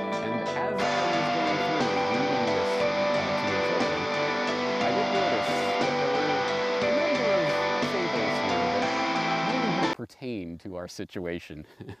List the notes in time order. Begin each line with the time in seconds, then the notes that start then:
Already playing: G2 A2 E3 G3 B3 E4 A4 B4
0.04 D5 E5
0.12 A1 G3 D5 E5, closed hi-hat
0.18 D5
0.23 D5 E5
0.32 D5 E5
0.38 D5 E5
0.46 F#1 B3 B4 E5, closed hi-hat
0.79 G1 G2 D3 G3 B3 D4 G4 B4 D5 F5 A5, kick, crash
0.91 F5
0.98 F5
1.05 F5
1.13 G1 G3 B3 D4 G4 F5, ride
1.21 F5
1.29 F5
1.37 F5
1.46 G1 D3 G3 B3 D4 G4 B4 F5, ride
1.53 F5
1.60 F5
1.68 F5
1.76 G4 B4 F5
1.80 G1 G2 D3 G3 B3 D4 G5, snare, ride
1.89 G5
1.96 G5
2.05 G5
2.11 G1 D3 G3 B3 D4 G5, ride
2.15 G4
2.20 G5
2.28 G5
2.35 G5
2.46 B4 E5, ride
2.80 G1 G2 D3 G3 B3 D4 G4 D5, kick, ride
2.88 D5
2.97 D5
3.04 D5
3.14 G1 G3 B3 D4 G4 D5, ride
3.21 D5
3.29 D5
3.37 D5
3.44 G1 G3 D5, ride
3.48 D3 B3 D4 G4 B4 D5
3.62 D5
3.69 D5
3.80 G1 G2 D3 G3 B3 D4 G4 A4 D5, snare, ride
3.89 D5
3.97 D5
4.05 D5
4.12 G1 D3 G3 B3 D4 D5, ride
4.16 G4 D5
4.28 D5
4.34 D5
4.43 D5, ride
4.47 G1 B4 E5
4.80 G1 G2 D3 G3 B3 D4 G4 D5 F5, kick, ride
4.89 F5
4.98 F5
5.06 F5
5.13 G1 B3 D4 G4 F5, ride
5.17 G3 F5
5.30 F5
5.36 F5
5.45 G1 D3 G3 B3 D4 B4 F5, ride
5.50 G4 F5
5.61 F5
5.69 F5
5.76 D4 G4 F5
5.81 G1 G2 D3 G3 B3 B4 G5, snare, ride
5.90 G5
5.98 G5
6.07 G5
6.14 G1 D3 G3 B3 D4 G4 G5, ride
6.22 G5
6.29 G5
6.36 G5
6.44 G5, ride
6.48 B4 E5
6.81 G1 G2 D3 G3 B3 D4 G4 D5, kick, ride
6.91 D5
6.99 D5
7.06 D5
7.14 G1 G3 B3 D4 G4 D5, ride
7.23 D5
7.30 D5
7.39 D5
7.47 G1 D3 G3 B3 D4 B4 D5, ride
7.51 G4 D5
7.62 D5
7.70 D5
7.78 G4 D5
7.82 G1 G2 D3 G3 B3 D4 A4 E5, kick, snare, ride
7.91 E5
7.97 E5
8.05 E5
8.13 G1 D3 G3 B3 D4 E5, ride
8.18 G4 E5
8.28 E5
8.36 E5
8.44 E5
8.49 B1 B4 F5, ride
8.81 A1 A2 E3 A3 C4 E4 C5 E5 G5, kick, crash
8.90 G5
8.98 G5
9.06 G5
9.15 A1 A3 C4 E4 G5, ride
9.23 G5
9.31 G5
9.38 G5
9.46 A1 E3 A3 C4 C5 G5, ride
9.51 E4 G5
9.62 G5
9.71 G5
9.78 G5
9.82 A1 A2 E3 A3 C4 E4 C5 A5, snare, ride